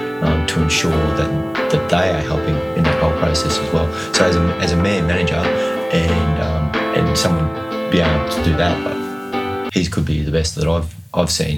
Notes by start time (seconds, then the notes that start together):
Already playing: B1 B3 D4 G4 A4
0.25 G3 B3 D4 G4 A4
0.58 G1 B3 D4 G4 A4
0.76 D4 G4 A4
0.91 A1 A2 E3 G3 C4 E4 A4, kick
1.39 G1
1.56 A2 E3 G3 C4 E4 A4, clap
1.88 A1 G3 C4 E4 A4
2.04 G3 C4 E4 A4
2.20 B1, kick
2.36 G3 C4 E4 A4
2.52 A1 G3 C4 E4 A4
2.84 A2 E3 G3 C4 E4 A4, clap
3.16 G1 G3 C4 E4 A4
3.33 G3 C4 E4 A4
3.48 A1 A2 E3 G3 C4 E4 A4, kick
3.99 G1
4.14 A2 E3 G3 C4 E4 A4, clap
4.46 A1 G3 C4 E4 A4
4.63 G3 C4 E4 A4
4.79 B1, kick
4.96 G3 C4 E4 A4
5.12 A1 G3 C4 E4 A4
5.43 A2 E3 G3 C4 E4 A4, clap
5.76 G1 G3 C4 E4 A4
5.92 G3 C4 E4 A4
6.08 A1 A2 F3 A3 C4 E4 A4, kick
6.42 tambourine
6.58 G1
6.73 A2 F3 A3 C4 E4 A4, clap
7.06 A1 A3 C4 E4 A4, tambourine
7.22 A3 C4 E4 A4
7.39 B1, kick
7.55 A3 C4 E4 A4
7.71 A1 A3 C4 E4 A4, tambourine
8.04 A2 F3 A3 C4 E4 A4, clap
8.36 G1 B3 D4 G4 A4, kick, tambourine
8.52 D4 G4 A4
8.68 G3 B3 D4 G4 A4
9.32 G3 B3 D4 G4 A4
9.65 B3 D4 G4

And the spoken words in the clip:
um, to ensure that that they are helping in that whole process as well. So as a, as a man manager and um, and someone being able to do that, uh, he could be the best that I've I've seen.